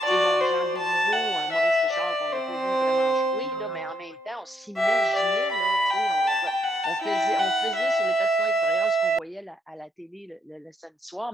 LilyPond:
\new Staff \with { instrumentName = "Violin" } { \time 3/4 \key c \major \tempo 4 = 80 << { d''8 c''8 a''8 fis''8 e''8 d''8 | c''2 r4 | \key e \minor e''8 d''8 b''8 g''8 a''16 g''16 fis''16 a''16 | g''8 fis''8 e''2 | } \\ { fis'8 r2 r8 | c'4. r4. | g'8 r2 r8 | e'8 r2 r8 | } >> }